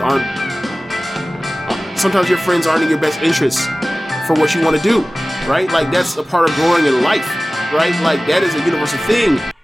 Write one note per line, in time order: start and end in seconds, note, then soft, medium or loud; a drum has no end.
0.00 0.20 F3 medium
0.00 5.92 G3 medium
0.00 0.20 A3 medium
0.00 0.19 C4 medium
0.00 1.94 F4 medium
0.00 0.19 G4 medium
0.00 1.94 A4 medium
0.00 0.14 A5 medium
0.10 0.41 F1 medium
0.10 0.35 F2 medium
0.10 0.36 C3 medium
0.10 0.36 F3 loud
0.10 kick loud
0.10 closed hi-hat medium
0.16 0.40 G5 loud
0.36 0.61 F2 medium
0.36 0.62 C3 medium
0.36 0.73 F3 medium
0.36 0.72 A3 medium
0.36 0.72 C4 medium
0.36 0.72 G4 medium
0.36 0.92 E5 medium
0.36 kick medium
0.36 closed hi-hat medium
0.50 0.71 F1 medium
0.50 closed hi-hat medium
0.63 0.87 F2 medium
0.63 0.88 C3 medium
0.63 snare loud
0.63 closed hi-hat medium
0.89 1.15 F2 medium
0.89 1.00 F2 medium
0.89 1.15 C3 loud
0.89 1.15 F3 loud
0.89 1.26 A3 medium
0.89 1.25 C4 medium
0.89 1.25 G4 medium
0.89 closed hi-hat medium
0.93 1.94 F5 medium
1.03 closed hi-hat medium
1.16 1.47 D2 medium
1.16 1.41 F2 medium
1.16 1.41 C3 medium
1.16 kick loud
1.16 closed hi-hat medium
1.42 1.67 F2 medium
1.42 1.67 C3 medium
1.42 1.79 F3 medium
1.42 1.78 A3 medium
1.42 1.78 C4 medium
1.42 1.78 G4 medium
1.42 closed hi-hat medium
1.56 1.87 G2 medium
1.69 1.95 F2 medium
1.69 1.94 C3 medium
1.69 1.95 F3 medium
1.69 snare loud
1.69 closed hi-hat medium
1.95 2.17 C2 medium
1.95 2.20 C3 medium
1.95 2.21 E3 medium
1.95 2.21 G3 medium
1.95 2.32 C4 medium
1.95 5.92 E4 medium
1.95 2.32 G4 medium
1.95 4.08 C5 medium
1.95 closed hi-hat medium
2.22 2.43 C2 loud
2.22 2.48 C3 medium
2.22 2.48 E3 medium
2.22 2.48 G3 loud
2.22 kick loud
2.22 closed hi-hat medium
2.26 2.74 E5 loud
2.49 2.74 C3 medium
2.49 2.74 E3 medium
2.49 2.86 G3 medium
2.49 2.85 C4 medium
2.49 2.85 G4 medium
2.49 closed hi-hat medium
2.63 2.84 C2 medium
2.63 closed hi-hat medium
2.76 3.00 C3 medium
2.76 3.01 E3 medium
2.76 3.27 G5 medium
2.76 snare loud
2.76 closed hi-hat medium
3.03 3.14 A1 medium
3.03 3.29 C3 medium
3.03 3.29 E3 loud
3.03 3.29 G3 medium
3.03 3.38 C4 medium
3.03 3.38 G4 medium
3.03 closed hi-hat medium
3.29 3.60 C3 medium
3.29 3.54 C3 medium
3.29 3.54 E3 loud
3.29 3.38 G5 medium
3.29 kick loud
3.29 closed hi-hat medium
3.56 3.81 C3 medium
3.56 3.81 E3 medium
3.56 3.91 G3 medium
3.56 3.91 C4 medium
3.56 3.91 G4 medium
3.56 3.84 F5 medium
3.56 closed hi-hat medium
3.71 3.91 E2 medium
3.82 4.08 C3 medium
3.82 4.08 E3 medium
3.82 4.08 G3 medium
3.82 4.11 G5 medium
3.82 snare loud
3.82 closed hi-hat medium
4.09 4.30 C3 medium
4.09 4.34 C3 medium
4.09 4.34 E3 medium
4.09 4.44 G3 medium
4.09 4.44 C4 medium
4.09 4.44 G4 medium
4.09 5.94 D5 medium
4.09 4.38 A5 medium
4.09 closed hi-hat medium
4.35 4.66 C2 medium
4.35 4.61 C3 medium
4.35 4.61 E3 medium
4.35 4.61 G3 loud
4.35 kick loud
4.35 closed hi-hat medium
4.40 5.93 G5 loud
4.62 4.87 C3 medium
4.62 4.87 E3 medium
4.62 4.97 G3 medium
4.62 4.97 C4 medium
4.62 4.97 G4 medium
4.62 kick medium
4.62 closed hi-hat medium
4.75 4.95 C2 medium
4.75 closed hi-hat medium
4.89 5.13 C3 medium
4.89 5.13 E3 medium
4.89 snare loud
4.89 closed hi-hat medium
5.15 5.25 C3 medium
5.15 5.41 C3 medium
5.15 5.41 E3 loud
5.15 5.41 G3 loud
5.15 5.50 C4 medium
5.15 5.50 G4 medium
5.15 closed hi-hat medium
5.29 closed hi-hat medium
5.42 5.72 A1 medium
5.42 5.66 C3 medium
5.42 5.66 E3 medium
5.42 kick loud
5.42 closed hi-hat medium
5.67 5.92 C3 medium
5.67 5.92 E3 medium
5.67 5.95 G3 medium
5.67 5.95 C4 medium
5.67 5.95 G4 medium
5.67 closed hi-hat medium
5.80 5.91 C3 loud
5.94 kick loud
5.94 crash loud
6.47 6.68 F2 medium
6.47 6.74 F2 medium
6.47 6.74 C3 medium
6.47 6.75 F3 medium
6.47 6.76 A3 loud
6.47 6.76 C4 medium
6.47 9.51 F4 medium
6.47 6.75 F4 loud
6.47 6.75 G4 loud
6.47 9.51 A4 medium
6.47 8.58 G5 medium
6.47 kick loud
6.47 crash loud
6.74 7.01 F2 medium
6.74 7.01 C3 medium
6.74 7.01 F3 medium
6.74 7.01 A3 medium
6.74 7.02 C4 medium
6.74 7.02 F4 medium
6.74 7.01 G4 medium
6.74 7.02 G5 loud
6.74 closed hi-hat medium
6.85 6.96 C2 medium
6.85 closed hi-hat medium
7.00 7.28 F2 medium
7.00 7.28 C3 medium
7.00 7.28 F3 medium
7.00 7.29 A3 medium
7.00 7.30 C4 loud
7.00 7.29 F4 medium
7.00 7.27 G4 medium
7.00 7.27 E5 loud
7.00 snare loud
7.00 closed hi-hat medium
7.13 7.34 C2 medium
7.26 7.52 F2 medium
7.26 7.52 C3 loud
7.26 7.53 F3 medium
7.26 7.53 A3 loud
7.26 7.53 G4 medium
7.26 7.56 D5 loud
7.26 kick medium
7.26 closed hi-hat medium
7.30 7.54 C4 medium
7.30 7.54 F4 medium
7.40 closed hi-hat medium
7.52 7.80 F2 loud
7.52 7.63 A2 medium
7.52 7.81 C3 loud
7.52 7.81 F3 loud
7.52 7.81 A3 loud
7.52 7.82 C4 loud
7.52 7.82 F4 loud
7.52 7.81 G4 loud
7.52 closed hi-hat medium
7.56 7.80 C5 medium
7.79 8.06 F2 medium
7.79 8.07 C3 medium
7.79 8.10 F3 medium
7.79 8.07 F3 medium
7.79 8.07 A3 medium
7.79 8.07 G4 loud
7.79 8.36 E5 medium
7.79 closed hi-hat medium
7.83 8.08 C4 medium
7.83 8.08 F4 loud
7.93 closed hi-hat medium
8.04 8.33 F2 medium
8.04 8.33 C3 medium
8.04 8.33 F3 loud
8.04 8.34 G4 medium
8.04 snare loud
8.04 closed hi-hat medium
8.08 8.34 A3 medium
8.08 8.35 C4 medium
8.08 8.34 F4 medium
8.19 8.40 A2 medium
8.32 8.59 F2 medium
8.32 8.59 C3 medium
8.32 8.60 F3 medium
8.32 8.60 A3 medium
8.32 8.61 C4 medium
8.32 8.61 F4 medium
8.32 8.61 G4 medium
8.32 kick medium
8.32 closed hi-hat medium
8.36 9.17 D5 loud
8.45 8.56 D2 medium
8.45 closed hi-hat medium
8.58 8.79 C2 loud
8.58 8.85 F2 medium
8.58 8.86 C3 loud
8.58 8.85 F3 medium
8.58 8.86 A3 loud
8.58 8.87 C4 loud
8.58 8.86 G4 loud
8.58 kick loud
8.58 closed hi-hat medium
8.62 8.87 F4 loud
8.62 9.51 A5 loud
8.85 9.10 F2 medium
8.85 9.10 C3 medium
8.85 9.11 F3 medium
8.85 9.11 A3 medium
8.85 9.12 C4 medium
8.85 9.11 F4 medium
8.85 9.13 G4 medium
8.85 closed hi-hat medium
8.97 9.08 A2 medium
9.11 9.37 F2 medium
9.11 9.37 C3 medium
9.11 9.38 F3 loud
9.11 9.38 A3 medium
9.11 9.39 C4 medium
9.11 9.39 F4 medium
9.11 9.39 G4 medium
9.11 9.51 E5 medium
9.11 snare loud
9.11 closed hi-hat medium
9.25 9.51 F2 medium
9.38 9.51 F2 medium
9.38 9.51 C3 medium
9.38 9.51 F3 medium
9.38 9.51 A3 medium
9.38 9.51 C4 medium
9.38 9.51 F4 medium
9.38 9.51 G4 loud
9.38 kick medium
9.38 closed hi-hat medium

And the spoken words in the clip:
aren't sometimes your friends aren't in your best interest for what you want to do right like that's a part of growing in life right like that is a universal thing